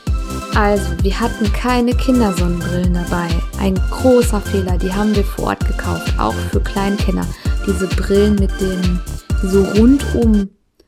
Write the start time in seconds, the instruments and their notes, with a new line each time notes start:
0.07 analog synth bass C2, supersaw synth G3 C4 E4 C5 E5, analog synth lead E6, kick, closed hi-hat, shaker
0.18 closed hi-hat, shaker
0.30 analog synth bass C2, open hi-hat, shaker
0.41 supersaw synth G3 C4 E4 C5 E5, analog synth lead E6, closed hi-hat, shaker
0.53 analog synth bass C2, kick, clap, closed hi-hat, shaker
0.65 closed hi-hat, shaker
0.76 analog synth bass C2, supersaw synth G3 C4 E4 C5 G5, analog synth lead G6, open hi-hat, shaker
0.88 closed hi-hat, shaker
0.99 analog synth bass C2, kick, closed hi-hat, shaker
1.11 supersaw synth G3 C4 E4 C5 G5, analog synth lead G6, closed hi-hat, shaker
1.22 analog synth bass G1, open hi-hat, shaker
1.34 supersaw synth G3 C4 E4 C5 G5, analog synth lead G6, closed hi-hat, shaker
1.45 analog synth bass C2, supersaw synth G3 C4 E4 C5 D5, analog synth lead D6, kick, clap, closed hi-hat, shaker
1.57 closed hi-hat, shaker
1.68 analog synth bass G1, open hi-hat, shaker
1.80 closed hi-hat, shaker
1.91 analog synth bass C2, supersaw synth G3 C4 E4 C5 E5, analog synth lead E6, kick, closed hi-hat, shaker
2.03 closed hi-hat, shaker
2.15 analog synth bass C2, open hi-hat, shaker
2.26 supersaw synth G3 C4 E4 C5 E5, analog synth lead E6, closed hi-hat, shaker
2.38 analog synth bass C2, kick, clap, closed hi-hat, shaker
2.49 closed hi-hat, shaker
2.61 analog synth bass C2, supersaw synth G3 C4 E4 C5 G5, analog synth lead G6, open hi-hat, shaker
2.72 closed hi-hat, shaker
2.84 analog synth bass C2, kick, closed hi-hat, shaker
2.95 supersaw synth G3 C4 E4 C5 G5, analog synth lead G6, closed hi-hat, shaker
3.07 analog synth bass G1, open hi-hat, shaker
3.18 supersaw synth G3 C4 E4 C5 G5, analog synth lead G6, closed hi-hat, shaker
3.30 analog synth bass C2, supersaw synth G3 C4 E4 C5 D5, analog synth lead D6, kick, clap, open hi-hat, shaker
3.41 closed hi-hat, shaker
3.53 analog synth bass C2, open hi-hat, shaker
3.65 closed hi-hat, shaker
3.76 analog synth bass F2, supersaw synth A3 C4 F4 C5 F5, analog synth lead F6, kick, closed hi-hat, shaker
3.88 closed hi-hat, shaker
3.99 analog synth bass F2, open hi-hat, shaker
4.11 supersaw synth A3 C4 F4 C5 F5, analog synth lead F6, closed hi-hat, shaker
4.22 analog synth bass F2, kick, clap, closed hi-hat, shaker
4.34 closed hi-hat, shaker
4.45 analog synth bass F2, supersaw synth A3 C4 F4 C5 G5, analog synth lead G6, open hi-hat, shaker
4.57 closed hi-hat, shaker
4.68 analog synth bass F2, kick, closed hi-hat, shaker
4.80 supersaw synth A3 C4 F4 C5 G5, analog synth lead G6, closed hi-hat, shaker
4.91 analog synth bass F1, open hi-hat, shaker
5.03 supersaw synth A3 C4 F4 C5 G5, analog synth lead G6, closed hi-hat, shaker
5.14 analog synth bass F2, supersaw synth A3 C4 F4 C5 D5, analog synth lead D6, kick, clap, closed hi-hat, shaker
5.26 closed hi-hat, shaker
5.38 analog synth bass F1, open hi-hat, shaker
5.49 closed hi-hat, shaker
5.61 analog synth bass F2, supersaw synth A3 C4 F4 C5 F5, analog synth lead F6, kick, closed hi-hat, shaker
5.72 closed hi-hat, shaker
5.84 analog synth bass F2, open hi-hat, shaker
5.95 supersaw synth A3 C4 F4 C5 F5, analog synth lead F6, closed hi-hat, shaker
6.07 analog synth bass F2, kick, clap, closed hi-hat, shaker
6.18 closed hi-hat, shaker
6.30 analog synth bass F2, supersaw synth A3 C4 F4 C5 G5, analog synth lead G6, open hi-hat, shaker
6.41 closed hi-hat, shaker
6.53 analog synth bass F2, kick, closed hi-hat, shaker
6.64 supersaw synth A3 C4 F4 C5 G5, analog synth lead G6, closed hi-hat, shaker
6.76 analog synth bass F1, open hi-hat, shaker
6.88 supersaw synth A3 C4 F4 C5 G5, analog synth lead G6, closed hi-hat, shaker
6.99 analog synth bass F2, supersaw synth A3 C4 F4 C5 D5, analog synth lead D6, kick, clap, closed hi-hat, shaker
7.11 closed hi-hat, shaker
7.22 analog synth bass F1, open hi-hat, shaker
7.34 closed hi-hat, shaker
7.45 analog synth bass D2, supersaw synth A3 D4 F4 D5 F5, analog synth lead F6, kick, closed hi-hat, shaker
7.57 closed hi-hat, shaker
7.68 analog synth bass D2, open hi-hat, shaker
7.80 supersaw synth A3 D4 F4 D5 F5, analog synth lead F6, closed hi-hat, shaker
7.91 analog synth bass D2, kick, clap, closed hi-hat, shaker
8.03 closed hi-hat, shaker
8.14 analog synth bass D2, supersaw synth A3 D4 F4 D5 G5, analog synth lead G6, open hi-hat, shaker
8.26 closed hi-hat, shaker
8.38 analog synth bass D2, kick, closed hi-hat, shaker
8.49 supersaw synth A3 D4 F4 D5 G5, analog synth lead G6, closed hi-hat, shaker
8.61 analog synth bass D1, open hi-hat, shaker
8.72 supersaw synth A3 D4 F4 D5 G5, analog synth lead G6, closed hi-hat, shaker
8.84 analog synth bass D2, supersaw synth A3 D4 F4 D5 E5, analog synth lead E6, kick, clap, closed hi-hat, shaker
8.95 closed hi-hat, shaker
9.07 analog synth bass D1, open hi-hat, shaker
9.18 closed hi-hat, shaker
9.30 analog synth bass D2, supersaw synth A3 D4 F4 D5 F5, analog synth lead F6, kick, closed hi-hat, shaker
9.41 closed hi-hat, shaker
9.53 analog synth bass D2, open hi-hat, shaker
9.64 supersaw synth A3 D4 F4 D5 F5, analog synth lead F6, closed hi-hat, shaker
9.76 analog synth bass D2, kick, clap, closed hi-hat, shaker
9.88 closed hi-hat, shaker
9.99 analog synth bass D2, supersaw synth A3 D4 F4 D5 G5, analog synth lead G6, open hi-hat, shaker
10.11 closed hi-hat, shaker
10.22 analog synth bass D2, kick, closed hi-hat, shaker
10.34 supersaw synth A3 D4 F4 D5 G5, analog synth lead G6, closed hi-hat, shaker